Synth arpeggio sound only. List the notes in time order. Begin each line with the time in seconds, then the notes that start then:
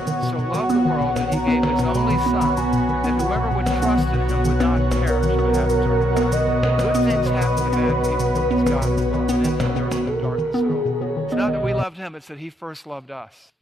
0.07 D#3
0.23 B2
0.38 B2
0.54 D#3
0.70 B3
0.85 D#3
1.01 B2
1.16 B2
1.32 D#3
1.48 B3
1.63 D#3
1.79 B2
1.95 B2
2.10 D#3
2.26 B3
2.42 D#3
2.58 B2
2.73 B2
2.89 D#3
3.04 B3
3.20 D#3
3.36 B2
3.51 B2
3.67 D#3
3.83 B3
3.98 D#3
4.14 B2
4.29 B2
4.45 D#3
4.61 B3
4.77 D#3
4.92 B2
5.08 B2
5.23 D#3
5.39 B3
5.54 D#3
5.70 B2
5.85 B2
6.01 D#3
6.16 B3
6.32 D#3
6.47 B2
6.63 B2
6.79 D#3
6.95 B3
7.10 D#3
7.26 B2
7.41 B2
7.57 D#3
7.73 B3
7.88 D#3
8.04 B2
8.20 B2
8.35 D#3
8.51 B3
8.66 D#3
8.82 B2
8.98 B2
9.13 D#3
9.29 B3
9.45 D#3
9.60 B2
9.76 B2
9.92 D#3
10.07 B2
10.23 B2
10.38 D#3
10.54 B3
10.70 D#3
10.85 B2
11.01 B2
11.17 D#3
11.32 B3
11.48 D#3
11.64 B2
11.79 B2